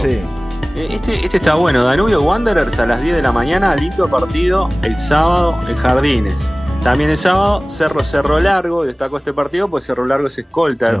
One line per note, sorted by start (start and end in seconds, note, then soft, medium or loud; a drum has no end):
0.00 8.51 E3 medium
0.00 0.90 G4 medium
0.08 1.37 E1 loud
0.08 1.38 G3 medium
0.08 1.38 B3 medium
0.08 1.39 D4 medium
0.08 0.23 D4 medium
0.08 1.39 F#5 medium
0.08 kick loud
0.08 mid tom medium
0.08 open hi-hat medium
0.08 shaker medium
0.12 1.40 A4 loud
0.23 0.61 E4 loud
0.23 4.31 E5 medium
0.23 djembe tone soft
0.23 shaker soft
0.37 djembe slap medium
0.51 open hi-hat soft
0.51 shaker medium
0.58 4.31 D4 medium
0.63 0.76 D4 medium
0.63 kick loud
0.63 cross-stick loud
0.63 open hi-hat medium
0.63 shaker medium
0.77 mid tom medium
0.77 djembe slap medium
0.77 shaker soft
0.89 0.97 G4 loud
0.89 1.15 A4 medium
0.89 open hi-hat soft
1.03 1.15 D4 medium
1.03 open hi-hat soft
1.03 djembe tone medium
1.03 djembe bass loud
1.03 shaker medium
1.15 1.97 B4 loud
1.15 kick loud
1.15 open hi-hat medium
1.15 shaker medium
1.30 shaker soft
1.40 2.17 G3 medium
1.40 2.17 B3 medium
1.40 1.55 D4 medium
1.40 2.18 D4 medium
1.40 2.18 F#5 medium
1.40 mid tom medium
1.40 djembe bass loud
1.44 2.19 A4 medium
1.55 1.93 E4 loud
1.55 open hi-hat soft
1.55 djembe slap medium
1.55 shaker medium
1.63 5.52 A4 medium
1.68 kick loud
1.68 cross-stick loud
1.68 open hi-hat medium
1.68 shaker medium
1.82 open hi-hat medium
1.82 djembe tone medium
1.82 shaker soft
1.94 2.15 D1 loud
1.94 2.07 D4 medium
1.94 2.23 C#5 medium
1.94 djembe bass medium
2.08 mid tom medium
2.08 open hi-hat soft
2.08 djembe tone medium
2.08 shaker medium
2.19 3.22 E1 loud
2.19 3.48 G3 medium
2.19 3.49 B3 medium
2.19 3.49 D4 medium
2.19 2.28 G4 loud
2.19 2.47 D5 loud
2.19 3.50 G5 medium
2.19 kick loud
2.19 open hi-hat medium
2.19 shaker medium
2.23 3.50 A4 loud
2.35 2.46 D4 medium
2.35 djembe tone soft
2.35 shaker soft
2.48 2.76 E5 loud
2.48 djembe slap soft
2.61 open hi-hat soft
2.61 shaker medium
2.73 2.86 D4 medium
2.73 3.02 F#5 loud
2.73 kick loud
2.73 cross-stick loud
2.73 mid tom medium
2.73 open hi-hat medium
2.73 shaker medium
2.87 3.25 E4 loud
2.87 djembe slap medium
2.87 shaker soft
2.99 4.07 G5 loud
2.99 open hi-hat soft
3.13 open hi-hat soft
3.13 djembe tone medium
3.13 djembe bass loud
3.13 shaker medium
3.26 3.47 E1 medium
3.26 3.39 D4 medium
3.26 kick loud
3.26 open hi-hat medium
3.26 shaker medium
3.39 mid tom medium
3.39 djembe slap medium
3.39 shaker soft
3.50 3.73 D1 medium
3.50 4.27 G3 medium
3.50 4.28 B3 medium
3.50 4.28 D4 medium
3.50 3.60 G4 loud
3.50 4.29 A4 medium
3.50 4.29 G5 medium
3.50 djembe tone medium
3.66 3.78 D4 medium
3.66 open hi-hat soft
3.66 djembe slap medium
3.66 shaker medium
3.78 kick loud
3.78 cross-stick loud
3.78 open hi-hat medium
3.78 shaker medium
3.91 open hi-hat medium
3.91 djembe bass medium
3.91 shaker soft
4.04 4.18 D4 medium
4.04 4.57 E5 loud
4.04 mid tom medium
4.04 djembe tone medium
4.18 4.31 E4 loud
4.18 open hi-hat soft
4.18 djembe tone medium
4.18 djembe bass medium
4.18 shaker medium
4.29 5.64 A1 loud
4.29 8.51 A2 medium
4.29 5.59 G3 medium
4.29 5.59 B3 medium
4.29 5.59 C#4 medium
4.29 5.60 E4 medium
4.29 5.60 A4 loud
4.29 kick loud
4.29 open hi-hat medium
4.29 shaker medium
4.44 djembe tone soft
4.44 shaker soft
4.57 4.70 C#4 medium
4.57 djembe slap soft
4.71 mid tom medium
4.71 open hi-hat soft
4.71 shaker medium
4.82 8.51 C#3 medium
4.82 4.92 A4 loud
4.82 5.11 F#5 loud
4.82 kick loud
4.82 cross-stick loud
4.82 open hi-hat medium
4.82 shaker medium
4.97 5.09 C#4 medium
4.97 djembe slap soft
4.97 shaker soft
5.09 5.77 E5 loud
5.09 open hi-hat soft
5.23 open hi-hat soft
5.23 djembe tone medium
5.23 djembe bass medium
5.23 shaker medium
5.36 5.49 C#4 medium
5.36 kick loud
5.36 mid tom medium
5.36 open hi-hat medium
5.36 shaker medium
5.50 5.88 E4 loud
5.50 shaker soft
5.61 7.16 C#2 medium
5.61 6.39 C#3 medium
5.61 6.38 G3 medium
5.61 6.38 B3 medium
5.61 6.39 E4 medium
5.61 6.40 A4 medium
5.61 djembe bass loud
5.76 6.16 D5 loud
5.76 open hi-hat soft
5.76 djembe slap medium
5.76 shaker medium
5.89 6.02 C#4 medium
5.89 kick loud
5.89 cross-stick loud
5.89 open hi-hat medium
5.89 shaker medium
6.03 mid tom medium
6.03 open hi-hat medium
6.03 djembe tone medium
6.03 shaker soft
6.14 6.23 A4 loud
6.14 6.43 C#5 medium
6.14 djembe bass loud
6.29 6.41 C#4 medium
6.29 open hi-hat soft
6.29 djembe tone medium
6.29 shaker medium
6.40 7.69 G3 medium
6.40 7.70 B3 medium
6.40 7.70 C#4 medium
6.40 7.71 E4 medium
6.40 7.71 A4 loud
6.40 6.69 E5 loud
6.40 kick loud
6.40 open hi-hat medium
6.40 shaker medium
6.55 djembe tone soft
6.55 shaker soft
6.67 6.81 C#4 medium
6.67 7.47 C#5 medium
6.67 mid tom medium
6.67 djembe slap soft
6.81 7.19 E4 loud
6.81 open hi-hat soft
6.81 shaker medium
6.94 kick loud
6.94 cross-stick loud
6.94 open hi-hat medium
6.94 shaker medium
7.08 djembe slap medium
7.08 shaker soft
7.21 7.34 C#4 medium
7.21 open hi-hat soft
7.34 mid tom medium
7.34 open hi-hat soft
7.34 djembe tone medium
7.34 djembe bass medium
7.34 shaker medium
7.47 7.55 A4 loud
7.47 kick loud
7.47 open hi-hat medium
7.47 shaker medium
7.61 7.73 C#4 medium
7.61 djembe slap medium
7.61 shaker soft
7.74 djembe tone medium
7.87 7.99 G4 medium
7.87 open hi-hat soft
7.87 djembe slap medium
7.87 shaker medium
7.99 8.13 E5 medium
7.99 kick loud
7.99 cross-stick loud
7.99 mid tom medium
7.99 open hi-hat medium
7.99 shaker medium
8.13 8.25 E4 medium
8.13 open hi-hat medium
8.13 djembe bass medium
8.13 shaker soft
8.25 8.47 B1 medium
8.25 8.49 G3 medium
8.25 8.49 B3 medium
8.25 8.49 C#4 medium
8.25 8.49 E4 medium
8.25 8.50 G4 loud
8.25 djembe tone medium
8.39 8.51 C#4 medium
8.39 open hi-hat soft
8.39 djembe tone medium
8.39 djembe bass medium
8.39 shaker medium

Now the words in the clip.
Sí. Eh, este, este está bueno, Danubio Wanderers a las 10 de la mañana, lindo partido el sábado en Jardines. También el sábado, Cerro Cerro Largo, destaco este partido, pues Cerro Largo es escolta del